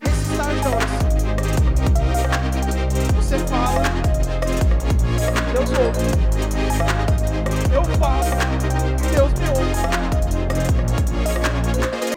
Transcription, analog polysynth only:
X:1
M:4/4
L:1/16
Q:1/4=158
K:Ab
V:1 name="Analog polysynth"
[CEGAe]6 [CEGAe]6 [CEGAc]4 | [CB]6 [CEGBe]6 [CEGBc]4 | [CEFAe]6 [CEFAe]6 [CEFAc]4 | B,6 [B,DFAd]6 [B,DFAc]4 |
[CEGAe]6 [CEGAe]6 [CEGAc]4 | [CEGBe]6 [CEGBe]6 [CEGBc]4 | [CEFA]6 [CEFAe]6 [CEFAc]4 | [B,DAd]6 [B,DFAd]6 z [B,DFAc] [B,DFAe]2 |]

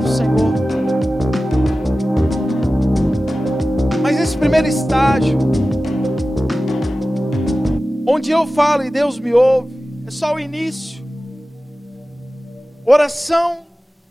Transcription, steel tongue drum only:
X:1
M:4/4
L:1/16
Q:"Swing 16ths" 1/4=93
K:Cm
V:1 name="Steel tongue drum"
C E G, c C c E F F E G, c G, C E B, | C E G, c C c E F F E G, c G, C E B, | C E G, c C c E F F E G, c G, C E B, | z16 |
z16 |]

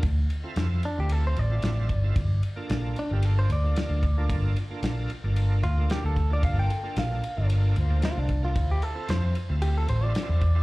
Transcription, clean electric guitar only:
X:1
M:4/4
L:1/16
Q:"Swing 16ths" 1/4=113
K:Gdor
V:1 name="Clean electric guitar"
z6 D G A c d6- | d2 z4 D G A c d6- | d2 z8 F2 G A2 d | f g3 f4 z4 F D2 F- |
F G A2 c2 z2 G A c d4- d |]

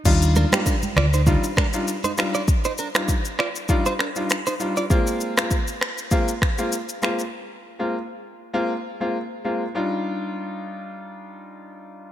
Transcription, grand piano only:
X:1
M:4/4
L:1/16
Q:"Swing 16ths" 1/4=99
K:Eb
V:1 name="Grand piano"
[G,DEF]3 [G,DEF] z4 [G,DEF] z2 [G,DEF] z2 [G,DEF] z | z3 [G,DEF] z4 [G,DEF] z2 [G,DEF] z2 [G,DEF] z | [A,B,CF]3 [A,B,CF] z4 [A,B,CF] z2 [A,B,CF] z2 [A,B,CF] z | z3 [A,B,CF] z4 [A,B,CF] z2 [A,B,CF] z2 [A,B,CF] z |
[G,DEF]16 |]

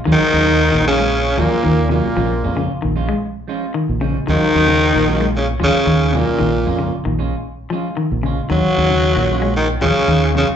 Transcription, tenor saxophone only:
X:1
M:4/4
L:1/8
Q:1/4=114
K:Ebm
V:1 name="Tenor saxophone" clef=bass
E,3 D,2 B,,2 B,,- | B,,2 z6 | E,4 D, D,2 B,,- | B,,2 z6 |
G,4 E, D,2 D, |]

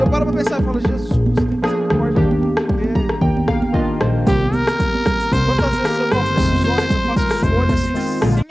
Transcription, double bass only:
X:1
M:4/4
L:1/16
Q:"Swing 16ths" 1/4=114
K:Fdor
V:1 name="Double bass" clef=bass
B,,,3 z4 z B,,,3 z3 D,,2 | E,,3 z4 z E,,3 z3 B,,,2 | C,,3 z4 z C,,3 z3 G,,,2 | F,,,3 z4 z F,,,3 z3 B,,,2 |]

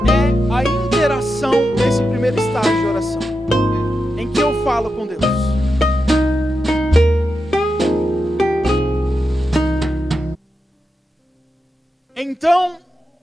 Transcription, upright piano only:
X:1
M:4/4
L:1/8
Q:"Swing" 1/4=70
K:Ab
V:1 name="Upright piano"
[A,B,DF]4 [G,=B,^C=E]4 | [F,B,CE]4 [A,C]4 | z2 [F,B,CE]2 [CEF]4 |]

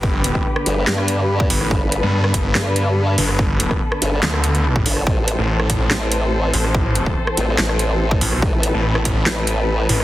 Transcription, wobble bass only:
X:1
M:4/4
L:1/8
Q:1/4=143
K:Am
V:1 name="Wobble bass" clef=bass
z3 G,,, G,,3 z | G,,, z3 G,,3 z | z3 G,,, z3 G,,, | A,,, z3 A,,,3 z |
z3 A,,, A,,,3 z | A,,, z3 A,,,3 z |]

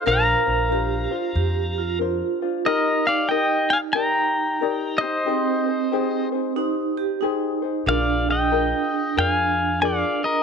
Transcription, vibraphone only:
X:1
M:4/4
L:1/8
Q:"Swing" 1/4=92
K:Bb
V:1 name="Vibraphone"
B2 G F G F F2 | [K:Eb] E8 | C4 E G E2 | D8 |]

